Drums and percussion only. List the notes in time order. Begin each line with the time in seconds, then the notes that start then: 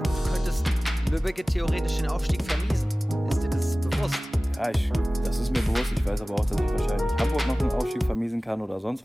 0.05 kick, closed hi-hat, crash
0.15 closed hi-hat
0.25 closed hi-hat
0.35 closed hi-hat
0.46 closed hi-hat
0.56 closed hi-hat
0.66 kick, clap, closed hi-hat
0.71 closed hi-hat
0.76 closed hi-hat
0.81 closed hi-hat
0.86 clap, closed hi-hat
0.97 closed hi-hat
1.07 kick, closed hi-hat
1.17 closed hi-hat
1.27 closed hi-hat
1.38 closed hi-hat
1.48 kick, closed hi-hat
1.68 kick, closed hi-hat
1.78 closed hi-hat
1.88 closed hi-hat
1.99 closed hi-hat
2.09 closed hi-hat
2.19 closed hi-hat
2.29 kick, closed hi-hat, open hi-hat
2.34 closed hi-hat
2.40 kick, closed hi-hat
2.45 closed hi-hat
2.50 clap, closed hi-hat
2.60 closed hi-hat
2.70 kick, closed hi-hat
2.80 closed hi-hat
2.91 closed hi-hat
3.01 closed hi-hat
3.11 closed hi-hat
3.31 kick, closed hi-hat
3.42 closed hi-hat
3.52 closed hi-hat
3.62 closed hi-hat
3.72 closed hi-hat
3.82 closed hi-hat
3.93 kick, clap, closed hi-hat
3.98 closed hi-hat
4.03 closed hi-hat
4.08 closed hi-hat
4.13 clap, closed hi-hat
4.23 closed hi-hat
4.33 kick, closed hi-hat
4.44 closed hi-hat
4.54 closed hi-hat
4.64 closed hi-hat
4.74 kick, closed hi-hat
4.95 kick, closed hi-hat
5.05 closed hi-hat
5.15 closed hi-hat
5.25 closed hi-hat
5.36 closed hi-hat
5.46 closed hi-hat
5.56 kick, clap, open hi-hat
5.66 kick
5.76 clap, closed hi-hat
5.87 closed hi-hat
5.97 kick, closed hi-hat
6.07 closed hi-hat
6.17 closed hi-hat
6.27 closed hi-hat
6.37 kick, closed hi-hat
6.43 closed hi-hat
6.48 closed hi-hat
6.53 closed hi-hat
6.58 kick, closed hi-hat
6.68 closed hi-hat
6.78 closed hi-hat
6.88 closed hi-hat
6.99 closed hi-hat
7.09 closed hi-hat
7.19 kick, clap, closed hi-hat
7.24 closed hi-hat
7.29 closed hi-hat
7.34 closed hi-hat
7.40 clap, closed hi-hat
7.50 closed hi-hat
7.60 kick, closed hi-hat
7.70 closed hi-hat
7.80 closed hi-hat
7.91 closed hi-hat
8.01 kick, closed hi-hat